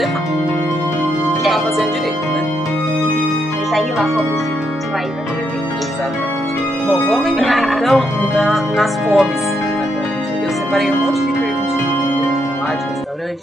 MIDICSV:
0, 0, Header, 1, 5, 480
1, 0, Start_track
1, 0, Key_signature, -4, "major"
1, 0, Tempo, 869565
1, 31, Time_signature, 6, 3, 24, 8
1, 7199, End_track
2, 0, Start_track
2, 0, Title_t, "Violin section"
2, 0, Program_c, 0, 48
2, 29, Note_on_c, 0, 84, 101
2, 1469, Note_off_c, 0, 84, 0
2, 1471, Note_on_c, 0, 87, 116
2, 1942, Note_on_c, 0, 84, 92
2, 1950, Note_off_c, 0, 87, 0
2, 2184, Note_on_c, 0, 85, 95
2, 2186, Note_off_c, 0, 84, 0
2, 2667, Note_off_c, 0, 85, 0
2, 2908, Note_on_c, 0, 82, 99
2, 3366, Note_off_c, 0, 82, 0
2, 3390, Note_on_c, 0, 85, 93
2, 3629, Note_on_c, 0, 87, 114
2, 3630, Note_off_c, 0, 85, 0
2, 4106, Note_on_c, 0, 85, 93
2, 4109, Note_off_c, 0, 87, 0
2, 4343, Note_on_c, 0, 84, 99
2, 4347, Note_off_c, 0, 85, 0
2, 4804, Note_off_c, 0, 84, 0
2, 4825, Note_on_c, 0, 80, 108
2, 5525, Note_off_c, 0, 80, 0
2, 5540, Note_on_c, 0, 82, 88
2, 5782, Note_on_c, 0, 84, 105
2, 5785, Note_off_c, 0, 82, 0
2, 6255, Note_off_c, 0, 84, 0
2, 6262, Note_on_c, 0, 84, 108
2, 6963, Note_off_c, 0, 84, 0
2, 6983, Note_on_c, 0, 80, 84
2, 7199, Note_off_c, 0, 80, 0
2, 7199, End_track
3, 0, Start_track
3, 0, Title_t, "Steel-string acoustic guitar"
3, 0, Program_c, 1, 25
3, 0, Note_on_c, 1, 46, 86
3, 0, Note_on_c, 1, 61, 59
3, 0, Note_on_c, 1, 65, 56
3, 22, Note_on_c, 1, 53, 78
3, 26, Note_on_c, 1, 72, 68
3, 76, Note_off_c, 1, 61, 0
3, 77, Note_off_c, 1, 46, 0
3, 143, Note_on_c, 1, 63, 62
3, 159, Note_off_c, 1, 65, 0
3, 262, Note_on_c, 1, 65, 58
3, 389, Note_off_c, 1, 72, 0
3, 392, Note_on_c, 1, 72, 70
3, 506, Note_off_c, 1, 63, 0
3, 508, Note_on_c, 1, 63, 68
3, 624, Note_off_c, 1, 65, 0
3, 631, Note_on_c, 1, 65, 57
3, 739, Note_off_c, 1, 53, 0
3, 746, Note_on_c, 1, 53, 81
3, 747, Note_off_c, 1, 72, 0
3, 750, Note_on_c, 1, 72, 70
3, 867, Note_off_c, 1, 63, 0
3, 870, Note_on_c, 1, 63, 69
3, 980, Note_off_c, 1, 65, 0
3, 987, Note_on_c, 1, 65, 61
3, 1099, Note_off_c, 1, 72, 0
3, 1105, Note_on_c, 1, 72, 69
3, 1224, Note_off_c, 1, 63, 0
3, 1226, Note_on_c, 1, 63, 62
3, 1338, Note_off_c, 1, 65, 0
3, 1345, Note_on_c, 1, 65, 55
3, 1463, Note_off_c, 1, 53, 0
3, 1464, Note_off_c, 1, 72, 0
3, 1466, Note_on_c, 1, 51, 81
3, 1471, Note_on_c, 1, 72, 66
3, 1515, Note_off_c, 1, 65, 0
3, 1583, Note_off_c, 1, 63, 0
3, 1585, Note_on_c, 1, 63, 60
3, 1702, Note_on_c, 1, 68, 58
3, 1817, Note_off_c, 1, 72, 0
3, 1824, Note_on_c, 1, 72, 71
3, 1937, Note_off_c, 1, 63, 0
3, 1944, Note_on_c, 1, 63, 59
3, 2062, Note_off_c, 1, 68, 0
3, 2069, Note_on_c, 1, 68, 54
3, 2179, Note_off_c, 1, 51, 0
3, 2185, Note_on_c, 1, 51, 78
3, 2187, Note_off_c, 1, 72, 0
3, 2190, Note_on_c, 1, 73, 62
3, 2234, Note_off_c, 1, 63, 0
3, 2237, Note_off_c, 1, 68, 0
3, 2309, Note_on_c, 1, 61, 62
3, 2427, Note_on_c, 1, 67, 61
3, 2546, Note_off_c, 1, 73, 0
3, 2549, Note_on_c, 1, 73, 60
3, 2668, Note_off_c, 1, 61, 0
3, 2670, Note_on_c, 1, 61, 56
3, 2780, Note_off_c, 1, 67, 0
3, 2787, Note_on_c, 1, 67, 52
3, 2914, Note_on_c, 1, 49, 80
3, 2916, Note_off_c, 1, 73, 0
3, 2918, Note_on_c, 1, 70, 65
3, 2955, Note_off_c, 1, 51, 0
3, 2956, Note_off_c, 1, 67, 0
3, 3031, Note_off_c, 1, 61, 0
3, 3033, Note_on_c, 1, 61, 54
3, 3150, Note_on_c, 1, 68, 59
3, 3264, Note_off_c, 1, 70, 0
3, 3271, Note_on_c, 1, 70, 65
3, 3380, Note_off_c, 1, 61, 0
3, 3386, Note_on_c, 1, 61, 65
3, 3509, Note_off_c, 1, 68, 0
3, 3511, Note_on_c, 1, 68, 56
3, 3625, Note_off_c, 1, 70, 0
3, 3626, Note_off_c, 1, 49, 0
3, 3631, Note_on_c, 1, 49, 79
3, 3634, Note_on_c, 1, 70, 58
3, 3743, Note_off_c, 1, 61, 0
3, 3750, Note_on_c, 1, 61, 63
3, 3866, Note_off_c, 1, 68, 0
3, 3868, Note_on_c, 1, 68, 61
3, 3988, Note_off_c, 1, 70, 0
3, 3994, Note_on_c, 1, 70, 61
3, 4106, Note_off_c, 1, 61, 0
3, 4112, Note_on_c, 1, 61, 61
3, 4231, Note_off_c, 1, 68, 0
3, 4233, Note_on_c, 1, 68, 52
3, 4351, Note_off_c, 1, 49, 0
3, 4357, Note_on_c, 1, 48, 76
3, 4358, Note_off_c, 1, 68, 0
3, 4360, Note_on_c, 1, 68, 54
3, 4399, Note_off_c, 1, 61, 0
3, 4400, Note_off_c, 1, 70, 0
3, 4476, Note_on_c, 1, 56, 60
3, 4596, Note_on_c, 1, 63, 61
3, 4716, Note_off_c, 1, 68, 0
3, 4718, Note_on_c, 1, 68, 70
3, 4836, Note_off_c, 1, 56, 0
3, 4838, Note_on_c, 1, 56, 68
3, 4950, Note_off_c, 1, 63, 0
3, 4957, Note_on_c, 1, 63, 59
3, 5066, Note_off_c, 1, 48, 0
3, 5073, Note_on_c, 1, 48, 83
3, 5074, Note_off_c, 1, 68, 0
3, 5076, Note_on_c, 1, 68, 67
3, 5192, Note_off_c, 1, 56, 0
3, 5194, Note_on_c, 1, 56, 66
3, 5301, Note_off_c, 1, 63, 0
3, 5308, Note_on_c, 1, 63, 60
3, 5423, Note_off_c, 1, 68, 0
3, 5425, Note_on_c, 1, 68, 67
3, 5544, Note_off_c, 1, 56, 0
3, 5546, Note_on_c, 1, 56, 63
3, 5661, Note_off_c, 1, 63, 0
3, 5668, Note_on_c, 1, 63, 62
3, 5790, Note_off_c, 1, 48, 0
3, 5792, Note_on_c, 1, 49, 76
3, 5795, Note_on_c, 1, 72, 67
3, 5836, Note_off_c, 1, 63, 0
3, 5907, Note_on_c, 1, 61, 61
3, 6022, Note_off_c, 1, 68, 0
3, 6024, Note_on_c, 1, 65, 58
3, 6138, Note_off_c, 1, 72, 0
3, 6145, Note_on_c, 1, 72, 70
3, 6261, Note_off_c, 1, 61, 0
3, 6263, Note_on_c, 1, 61, 66
3, 6380, Note_off_c, 1, 65, 0
3, 6387, Note_on_c, 1, 65, 60
3, 6501, Note_off_c, 1, 49, 0
3, 6505, Note_off_c, 1, 72, 0
3, 6508, Note_on_c, 1, 49, 86
3, 6512, Note_on_c, 1, 72, 69
3, 6632, Note_off_c, 1, 61, 0
3, 6635, Note_on_c, 1, 61, 66
3, 6746, Note_off_c, 1, 65, 0
3, 6753, Note_on_c, 1, 65, 62
3, 6865, Note_off_c, 1, 72, 0
3, 6872, Note_on_c, 1, 72, 62
3, 6992, Note_off_c, 1, 61, 0
3, 6994, Note_on_c, 1, 61, 60
3, 7109, Note_off_c, 1, 65, 0
3, 7115, Note_on_c, 1, 65, 58
3, 7199, Note_off_c, 1, 49, 0
3, 7199, Note_off_c, 1, 56, 0
3, 7199, Note_off_c, 1, 61, 0
3, 7199, Note_off_c, 1, 65, 0
3, 7199, Note_off_c, 1, 72, 0
3, 7199, End_track
4, 0, Start_track
4, 0, Title_t, "Brass ensemble"
4, 0, Program_c, 2, 61
4, 0, Note_on_c, 2, 65, 71
4, 0, Note_on_c, 2, 77, 86
4, 33, Note_on_c, 2, 56, 73
4, 35, Note_on_c, 2, 72, 69
4, 36, Note_on_c, 2, 63, 73
4, 1450, Note_off_c, 2, 77, 0
4, 1451, Note_off_c, 2, 65, 0
4, 1469, Note_on_c, 2, 51, 73
4, 1469, Note_on_c, 2, 60, 71
4, 1473, Note_on_c, 2, 75, 88
4, 2169, Note_off_c, 2, 56, 0
4, 2170, Note_off_c, 2, 63, 0
4, 2170, Note_off_c, 2, 72, 0
4, 2182, Note_off_c, 2, 51, 0
4, 2182, Note_off_c, 2, 60, 0
4, 2186, Note_on_c, 2, 61, 71
4, 2186, Note_on_c, 2, 63, 70
4, 2187, Note_on_c, 2, 55, 70
4, 2189, Note_on_c, 2, 70, 73
4, 2896, Note_off_c, 2, 75, 0
4, 2900, Note_off_c, 2, 63, 0
4, 2901, Note_off_c, 2, 55, 0
4, 2909, Note_on_c, 2, 56, 77
4, 2909, Note_on_c, 2, 76, 77
4, 2910, Note_on_c, 2, 64, 71
4, 4326, Note_off_c, 2, 61, 0
4, 4327, Note_off_c, 2, 70, 0
4, 4334, Note_off_c, 2, 76, 0
4, 4335, Note_off_c, 2, 64, 0
4, 4344, Note_on_c, 2, 48, 80
4, 4345, Note_on_c, 2, 72, 76
4, 4347, Note_on_c, 2, 75, 83
4, 4348, Note_on_c, 2, 60, 68
4, 4348, Note_on_c, 2, 63, 73
4, 5772, Note_off_c, 2, 48, 0
4, 5773, Note_off_c, 2, 75, 0
4, 5774, Note_off_c, 2, 60, 0
4, 5774, Note_off_c, 2, 63, 0
4, 5793, Note_on_c, 2, 65, 72
4, 5795, Note_on_c, 2, 77, 88
4, 5796, Note_on_c, 2, 49, 73
4, 7199, Note_off_c, 2, 49, 0
4, 7199, Note_off_c, 2, 56, 0
4, 7199, Note_off_c, 2, 65, 0
4, 7199, Note_off_c, 2, 72, 0
4, 7199, Note_off_c, 2, 77, 0
4, 7199, End_track
5, 0, Start_track
5, 0, Title_t, "Clean electric guitar"
5, 0, Program_c, 3, 27
5, 0, Note_on_c, 3, 58, 67
5, 0, Note_on_c, 3, 61, 64
5, 31, Note_on_c, 3, 51, 78
5, 79, Note_off_c, 3, 58, 0
5, 80, Note_off_c, 3, 61, 0
5, 268, Note_off_c, 3, 51, 0
5, 270, Note_on_c, 3, 51, 65
5, 511, Note_on_c, 3, 56, 59
5, 751, Note_on_c, 3, 60, 66
5, 990, Note_off_c, 3, 56, 0
5, 992, Note_on_c, 3, 56, 64
5, 1227, Note_off_c, 3, 51, 0
5, 1229, Note_on_c, 3, 51, 68
5, 1465, Note_off_c, 3, 51, 0
5, 1467, Note_on_c, 3, 51, 79
5, 1518, Note_off_c, 3, 60, 0
5, 1519, Note_off_c, 3, 56, 0
5, 1708, Note_off_c, 3, 51, 0
5, 1710, Note_on_c, 3, 51, 54
5, 1947, Note_on_c, 3, 56, 60
5, 2187, Note_off_c, 3, 56, 0
5, 2189, Note_on_c, 3, 58, 79
5, 2238, Note_off_c, 3, 51, 0
5, 2427, Note_on_c, 3, 61, 62
5, 2664, Note_off_c, 3, 58, 0
5, 2666, Note_on_c, 3, 58, 61
5, 2907, Note_on_c, 3, 52, 78
5, 3146, Note_off_c, 3, 58, 0
5, 3148, Note_on_c, 3, 58, 58
5, 3387, Note_off_c, 3, 61, 0
5, 3389, Note_on_c, 3, 61, 54
5, 3626, Note_on_c, 3, 68, 70
5, 3859, Note_off_c, 3, 61, 0
5, 3866, Note_on_c, 3, 61, 59
5, 4098, Note_off_c, 3, 58, 0
5, 4105, Note_on_c, 3, 58, 64
5, 4341, Note_off_c, 3, 52, 0
5, 4344, Note_on_c, 3, 51, 75
5, 4395, Note_off_c, 3, 58, 0
5, 4396, Note_off_c, 3, 61, 0
5, 4585, Note_on_c, 3, 56, 58
5, 4826, Note_on_c, 3, 60, 58
5, 5066, Note_off_c, 3, 68, 0
5, 5068, Note_on_c, 3, 68, 69
5, 5303, Note_off_c, 3, 60, 0
5, 5306, Note_on_c, 3, 60, 68
5, 5545, Note_off_c, 3, 56, 0
5, 5548, Note_on_c, 3, 56, 71
5, 5784, Note_off_c, 3, 51, 0
5, 5786, Note_on_c, 3, 53, 82
5, 6027, Note_off_c, 3, 56, 0
5, 6030, Note_on_c, 3, 56, 61
5, 6267, Note_off_c, 3, 60, 0
5, 6270, Note_on_c, 3, 60, 59
5, 6506, Note_off_c, 3, 68, 0
5, 6508, Note_on_c, 3, 68, 69
5, 6744, Note_off_c, 3, 60, 0
5, 6750, Note_on_c, 3, 60, 64
5, 6982, Note_off_c, 3, 56, 0
5, 6988, Note_on_c, 3, 56, 70
5, 7199, Note_off_c, 3, 53, 0
5, 7199, Note_off_c, 3, 56, 0
5, 7199, Note_off_c, 3, 60, 0
5, 7199, Note_off_c, 3, 68, 0
5, 7199, End_track
0, 0, End_of_file